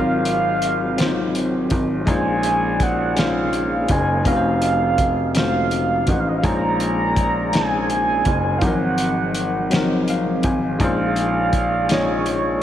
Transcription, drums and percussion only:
0.25 closed hi-hat medium
0.62 closed hi-hat medium
0.98 snare loud
0.98 closed hi-hat medium
1.35 closed hi-hat medium
1.70 kick medium
1.70 closed hi-hat medium
2.07 kick loud
2.07 closed hi-hat medium
2.43 closed hi-hat medium
2.80 kick medium
2.80 closed hi-hat medium
3.17 snare loud
3.17 closed hi-hat medium
3.53 closed hi-hat soft
3.88 kick medium
3.88 closed hi-hat medium
4.25 kick loud
4.25 closed hi-hat medium
4.62 closed hi-hat medium
4.98 kick medium
4.98 closed hi-hat medium
5.35 snare loud
5.35 closed hi-hat medium
5.71 closed hi-hat soft
6.07 kick medium
6.07 closed hi-hat medium
6.44 kick loud
6.44 closed hi-hat medium
6.80 closed hi-hat medium
7.16 kick medium
7.16 closed hi-hat medium
7.53 snare loud
7.53 closed hi-hat medium
7.90 closed hi-hat soft
8.25 kick medium
8.25 closed hi-hat medium
8.61 kick loud
8.61 closed hi-hat medium
8.98 closed hi-hat medium
9.35 closed hi-hat medium
9.71 snare loud
9.71 closed hi-hat medium
10.08 closed hi-hat soft
10.43 kick medium
10.43 closed hi-hat medium
10.80 kick loud
10.80 closed hi-hat medium
11.16 closed hi-hat medium
11.53 kick medium
11.53 closed hi-hat medium
11.89 snare loud
11.89 closed hi-hat medium
12.26 closed hi-hat medium

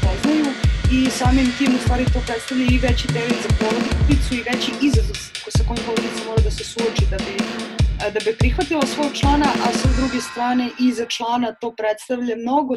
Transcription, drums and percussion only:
0.03 kick medium
0.03 snare soft
0.03 ride medium
0.23 snare loud
0.23 ride loud
0.44 ride medium
0.64 kick loud
0.64 ride loud
0.84 kick medium
0.84 ride medium
1.05 snare soft
1.05 ride medium
1.25 kick loud
1.25 crash loud
1.45 ride medium
1.66 snare loud
1.66 ride loud
1.86 kick medium
1.86 ride medium
2.07 kick loud
2.07 ride loud
2.27 ride medium
2.48 ride medium
2.68 kick loud
2.68 ride loud
2.88 kick medium
2.88 ride medium
3.09 high tom medium
3.09 ride loud
3.30 snare medium
3.30 ride medium
3.50 kick loud
3.50 ride loud
3.61 snare medium
3.70 snare medium
3.70 ride medium
3.81 snare medium
3.92 floor tom loud
3.92 ride medium
4.01 kick medium
4.11 kick loud
4.11 closed hi-hat medium
4.32 closed hi-hat medium
4.53 snare loud
4.53 closed hi-hat medium
4.73 closed hi-hat medium
4.93 kick loud
4.93 closed hi-hat loud
5.14 closed hi-hat medium
5.35 closed hi-hat medium
5.55 kick loud
5.55 closed hi-hat loud
5.76 snare soft
5.76 closed hi-hat medium
5.97 snare loud
5.97 closed hi-hat medium
6.17 closed hi-hat medium
6.37 kick loud
6.37 closed hi-hat medium
6.58 closed hi-hat medium
6.79 snare soft
6.79 closed hi-hat medium
6.99 kick loud
6.99 closed hi-hat loud
7.19 snare soft
7.19 closed hi-hat medium
7.39 snare loud
7.39 closed hi-hat medium
7.59 closed hi-hat medium
7.79 kick loud
7.79 closed hi-hat medium
8.00 closed hi-hat medium
8.20 closed hi-hat medium
8.40 kick loud
8.40 closed hi-hat medium
8.61 closed hi-hat medium
8.82 snare loud
8.82 closed hi-hat medium
9.03 closed hi-hat medium
9.23 kick loud
9.23 snare medium
9.23 closed hi-hat loud
9.44 snare medium
9.44 closed hi-hat medium
9.55 snare medium
9.64 snare loud
9.64 closed hi-hat medium
9.75 snare medium
9.84 kick loud
9.84 crash loud

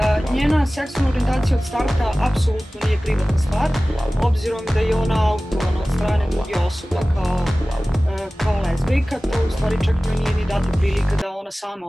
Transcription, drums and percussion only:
0.03 kick loud
0.03 snare loud
0.03 clap loud
0.03 closed hi-hat medium
0.03 ride medium
0.27 open hi-hat loud
0.27 ride medium
0.40 closed hi-hat medium
0.49 kick loud
0.49 closed hi-hat medium
0.49 ride medium
0.73 open hi-hat loud
0.73 ride medium
0.86 closed hi-hat medium
0.96 kick loud
0.96 snare loud
0.96 clap loud
0.96 closed hi-hat medium
0.96 ride medium
1.20 open hi-hat loud
1.20 ride medium
1.33 closed hi-hat medium
1.43 kick loud
1.43 closed hi-hat medium
1.43 ride medium
1.56 snare soft
1.66 open hi-hat loud
1.66 ride medium
1.80 closed hi-hat soft
1.80 ride soft
1.89 kick loud
1.89 snare loud
1.89 clap loud
1.89 closed hi-hat medium
1.89 ride medium
2.13 open hi-hat loud
2.13 ride medium
2.26 snare soft
2.26 closed hi-hat medium
2.36 kick loud
2.36 closed hi-hat medium
2.36 ride medium
2.60 open hi-hat loud
2.60 ride medium
2.73 closed hi-hat soft
2.82 kick loud
2.82 snare loud
2.82 clap loud
2.82 closed hi-hat medium
2.82 ride medium
3.06 open hi-hat medium
3.06 ride medium
3.19 snare medium
3.19 closed hi-hat medium
3.29 kick loud
3.29 closed hi-hat medium
3.29 ride medium
3.42 snare medium
3.52 snare soft
3.52 open hi-hat loud
3.52 ride medium
3.65 snare soft
3.65 closed hi-hat medium
3.75 kick loud
3.75 snare loud
3.75 clap loud
3.75 closed hi-hat medium
3.75 ride medium
3.99 open hi-hat medium
3.99 ride medium
4.12 closed hi-hat medium
4.22 kick loud
4.22 closed hi-hat medium
4.22 ride medium
4.46 open hi-hat loud
4.46 ride medium
4.59 closed hi-hat medium
4.68 kick loud
4.68 snare loud
4.68 clap loud
4.68 closed hi-hat medium
4.68 ride medium
4.92 open hi-hat medium
4.92 ride medium
5.05 closed hi-hat medium
5.15 kick loud
5.15 closed hi-hat medium
5.15 ride loud
5.29 snare soft
5.39 open hi-hat loud
5.39 ride medium
5.52 closed hi-hat medium
5.52 ride soft
5.61 kick loud
5.61 snare loud
5.61 clap loud
5.61 closed hi-hat medium
5.61 ride medium
5.85 open hi-hat medium
5.85 ride medium
5.98 snare medium
5.98 closed hi-hat medium
6.08 kick loud
6.08 closed hi-hat medium
6.08 ride loud
6.31 open hi-hat loud
6.31 ride medium
6.45 closed hi-hat medium
6.54 kick loud
6.54 snare loud
6.54 clap loud
6.54 closed hi-hat medium
6.54 ride medium
6.78 open hi-hat medium
6.78 ride medium
6.91 snare medium
6.91 closed hi-hat medium
7.01 kick loud
7.01 closed hi-hat medium
7.01 ride medium
7.14 snare medium
7.24 snare soft
7.24 open hi-hat loud
7.24 ride medium
7.38 snare medium
7.38 closed hi-hat medium
7.47 kick loud
7.47 snare loud
7.47 clap loud
7.47 closed hi-hat medium
7.47 ride medium
7.71 open hi-hat medium
7.71 ride medium
7.84 closed hi-hat medium
7.94 kick loud
7.94 closed hi-hat medium
7.94 ride medium
8.18 open hi-hat loud
8.18 ride medium
8.31 closed hi-hat medium
8.41 kick loud
8.41 snare loud
8.41 clap loud
8.41 closed hi-hat medium
8.41 ride medium
8.63 open hi-hat medium
8.63 ride medium
8.77 closed hi-hat medium
8.87 kick loud
8.87 closed hi-hat medium
8.87 ride loud
9.01 snare soft
9.10 open hi-hat loud
9.10 ride medium
9.23 closed hi-hat medium
9.23 ride soft
9.34 kick loud
9.34 snare loud
9.34 clap loud
9.34 closed hi-hat medium
9.34 ride medium
9.56 snare loud
9.56 open hi-hat medium
9.56 ride medium
9.70 closed hi-hat medium
9.80 kick loud
9.80 closed hi-hat medium
9.80 ride medium
10.03 snare loud
10.03 open hi-hat loud
10.03 ride medium
10.17 closed hi-hat medium
10.27 kick loud
10.27 snare loud
10.27 clap loud
10.27 closed hi-hat medium
10.50 open hi-hat medium
10.50 ride medium
10.63 closed hi-hat medium
10.73 kick loud
10.73 closed hi-hat medium
10.73 ride medium
10.73 crash medium
10.86 snare medium
10.97 snare soft
10.97 open hi-hat loud
10.97 ride medium
11.10 snare soft
11.10 closed hi-hat medium

